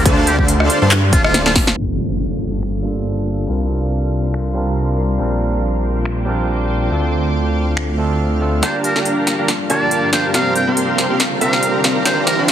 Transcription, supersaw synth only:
0.06 D4 A4 C5 F5 A5
0.39 D4 A4 C5 F5 C6
0.82 D4 A4 C5 F5 C6
1.13 D4 A4 C5 F5 A5
1.46 D4 A4 C5 F5 C6
1.67 D4 A4 C5 F5 A5
8.63 D4 G4 A#4 F5 A5
8.96 D4 G4 A#4 F5 A#5
9.39 D4 G4 A#4 F5 A#5
9.70 D4 G4 A#4 F5 A5
10.13 D4 G4 A#4 F5 A5
10.34 C4 G4 A#4 F5 A#5
10.67 C4 G4 A#4 F5 C6
11.10 C4 G4 A#4 F5 C6
11.41 C4 G4 A#4 F5 A#5
11.84 C4 G4 A#4 F5 A#5
12.05 D4 G4 C5 F5 A#5
12.39 D4 G4 C5 F5 C6

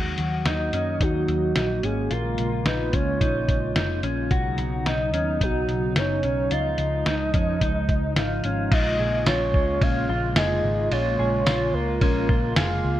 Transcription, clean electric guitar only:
Already playing: F#4
0.46 D#4
0.74 C#4
1.01 D#4
1.56 D#4
1.83 C#4
2.11 F4
2.66 D#4
2.93 C#4
3.21 D#4
3.76 D#4
4.03 C#4
4.31 F#4
4.86 D#4
5.14 C#4
5.42 D#4
5.96 D#4
6.24 C#4
6.52 F4
7.07 D#4
7.34 C#4
7.62 D#4
8.17 D#4
8.45 C#4
8.72 F4
9.00 G#4
9.27 F4
9.82 C#4
10.09 F4
10.37 G#4
10.92 F4
11.19 G#4
11.47 F4
12.02 C#4
12.29 F4
12.57 G#4

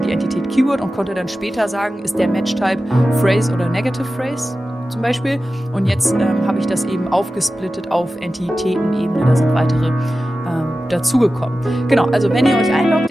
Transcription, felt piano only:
Already playing: A2 G#3 B3 C#4 B4
2.15 A2 G#3
2.19 B3 D4
2.28 E4
2.90 B2
2.95 A#3
2.99 C#4
3.04 D#4
6.05 A2
6.10 G#3
6.15 B3
6.20 C#4
8.49 A3 F#4
8.75 G#3 E4
9.15 E3 C#4
9.21 B2
9.27 A#3
9.31 C#4
9.36 D#4
11.65 B3 G#4
11.91 C#4 A#4
12.30 D#4 B4
12.41 A2 G#3
12.46 B3 C#4
13.05 A2

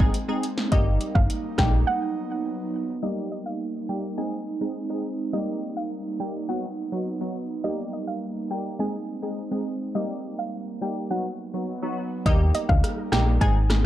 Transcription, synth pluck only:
0.72 D#5
1.15 F5
1.59 G5
1.87 F#5
3.03 D#5
3.32 D#5
3.46 F5
3.89 G5
4.18 G#5
5.33 D#5
5.77 F5
6.20 G5
6.49 F#5
7.64 D#5
7.93 D#5
8.07 F5
8.51 G5
8.80 G#5
9.95 D#5
10.39 F5
10.82 G5
11.11 F#5
12.26 D#5
12.55 D#5
12.69 F5
13.12 G5
13.41 G#5

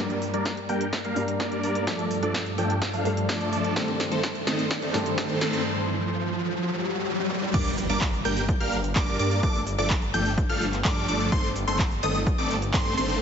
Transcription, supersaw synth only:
0.00 G3 A#3 D4 A#4 D5
0.34 G3 A#3 D4 A#4 D5
0.69 G3 A#3 D4 A#4 G5
1.05 G3 A#3 D4 A#4 F5
1.40 G3 A#3 D4 A#4 D5
1.63 G3 A#3 D4 A#4 D5
1.87 F3
2.23 F3 A3 D4 A4 D5
2.58 F3 A3 D4 A4 G5
2.93 F3 A3 D4 A4 F5
3.29 F3 A3 D4 A4 D5
3.52 F3 A3 D4 A4 D5
3.76 D#3 A3 C4 C5
4.12 D#3 A3 C4 A4 C5
4.47 D#3 A3 C4 A4 D#5
4.82 D#3 A3 C4 A4 D5
5.18 D#3 A3 C4 A4 C5
5.41 D#3 A3 C4 A4 C5
7.54 G3 A#3 D4 A#4 D5
7.90 G3 A#3 D4 A#4 D5
8.25 G3 A#3 D4 A#4 G5
8.60 G3 A#3 D4 A#4 F5
8.96 G3 A#3 D4 A#4 D5
9.19 G3 A#3 D4 A#4 D5
9.43 F3 A3 D4 A4 D5
9.78 F3 A3 D4 A4 D5
10.14 F3 A3 D4 A4 G5
10.49 F3 A3 D4 A4 F5
10.85 F3 A3 D4 A4 D5
11.09 F3 A3 D4 A4 D5
11.32 D#3 A3 C4 A4
11.68 D#3 A3 C4 A4 C5
12.03 D#3 A3 C4 A4 D#5
12.38 D#3 A3 C4 A4 D5
12.74 D#3 A3 C4 A4 C5
12.98 D#3 A3 C4 A4 C5

